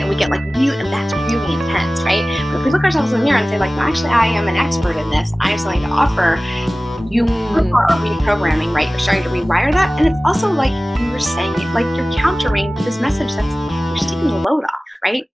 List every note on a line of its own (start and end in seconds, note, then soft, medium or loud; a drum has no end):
0.00 0.23 D2 medium
0.00 0.23 D3 medium
0.00 1.20 E5 medium
0.24 0.54 D2 medium
0.24 0.49 D3 medium
0.55 0.84 A2 medium
0.55 0.84 A3 medium
0.85 1.14 G2 medium
0.85 1.15 G3 medium
1.13 1.45 D2 medium
1.13 1.46 D3 medium
1.13 1.60 D5 medium
1.47 1.75 E2 medium
1.47 1.76 E3 medium
1.60 2.04 C#5 medium
1.77 2.35 E2 medium
1.77 2.37 E3 medium
2.06 4.48 D5 medium
2.38 2.67 D2 medium
2.38 2.68 D3 medium
2.67 2.97 D2 medium
2.67 2.93 D3 medium
2.99 3.28 A2 medium
2.99 3.29 A3 medium
3.30 3.59 G2 medium
3.30 3.60 G3 medium
3.60 3.89 D2 medium
3.60 3.90 D3 medium
3.91 4.20 E2 medium
3.91 4.20 E3 medium
4.21 4.79 E2 medium
4.21 4.82 E3 medium
4.82 5.12 A1 medium
4.82 5.12 A2 medium
4.82 kick medium
4.82 open hi-hat soft
5.13 5.42 A1 medium
5.13 5.38 A2 medium
5.13 kick medium
5.44 5.73 E2 medium
5.44 5.74 E3 medium
5.44 snare medium
5.44 open hi-hat soft
5.75 6.04 D2 medium
5.75 6.05 D3 medium
5.75 kick medium
6.05 6.34 A1 medium
6.05 6.35 A2 medium
6.05 kick medium
6.05 open hi-hat soft
6.36 6.93 B1 medium
6.36 6.97 B2 medium
6.67 snare loud
6.67 open hi-hat soft
6.98 7.26 A1 medium
6.98 7.22 A2 medium
7.28 7.57 A1 medium
7.28 7.58 A2 loud
7.28 kick medium
7.28 open hi-hat soft
7.58 7.87 A1 medium
7.58 7.83 A2 medium
7.58 kick medium
7.89 8.18 E2 medium
7.89 8.19 E3 medium
7.89 snare medium
7.89 open hi-hat soft
8.20 8.48 D2 medium
8.20 8.50 D3 medium
8.20 kick medium
8.51 8.79 A1 medium
8.51 8.81 A2 medium
8.51 kick medium
8.51 open hi-hat soft
8.81 9.38 B1 medium
8.81 9.41 B2 medium
9.12 snare medium
9.12 open hi-hat soft
9.42 9.71 A1 medium
9.42 9.67 A2 medium
9.73 10.02 D2 medium
9.73 10.02 D3 medium
9.73 10.96 F#5 loud
9.73 kick medium
9.73 open hi-hat soft
10.03 10.32 D2 medium
10.03 10.28 D3 medium
10.03 kick medium
10.34 10.62 A2 medium
10.34 10.64 A3 medium
10.34 snare medium
10.34 open hi-hat soft
10.65 10.93 G2 medium
10.65 10.95 G3 medium
10.65 kick medium
10.95 11.24 D2 medium
10.95 11.25 D3 medium
10.95 11.24 E5 medium
10.95 kick medium
10.95 open hi-hat soft
11.26 11.54 E2 medium
11.26 11.55 E3 medium
11.26 11.54 D5 medium
11.54 12.14 E2 medium
11.54 12.17 E3 medium
11.54 12.19 B4 medium
11.54 snare loud
11.54 open hi-hat soft
12.17 12.46 D2 medium
12.17 12.47 D3 medium
12.17 13.97 A4 medium
12.17 kick medium
12.17 open hi-hat soft
12.48 12.77 D2 medium
12.48 12.73 D3 medium
12.48 kick medium
12.78 13.07 A2 medium
12.78 13.07 A3 medium
12.78 snare medium
12.78 open hi-hat soft
13.07 13.38 G2 medium
13.07 13.38 G3 medium
13.07 kick medium
13.39 13.68 D2 medium
13.39 13.69 D3 medium
13.39 kick medium
13.39 open hi-hat soft
13.69 13.99 E2 medium
13.69 13.99 E3 medium
14.00 14.45 E2 medium
14.00 14.45 E3 medium
14.00 snare medium
14.00 open hi-hat soft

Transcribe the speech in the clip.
And we get like really, and that's really intense, right? But if we look ourselves in the mirror and say like, no, actually, I am an expert in this. I have something to offer. You mm. are reprogramming, right? You're starting to rewire that, and it's also like you were saying, like you're countering this message that's you're just taking the load off, right?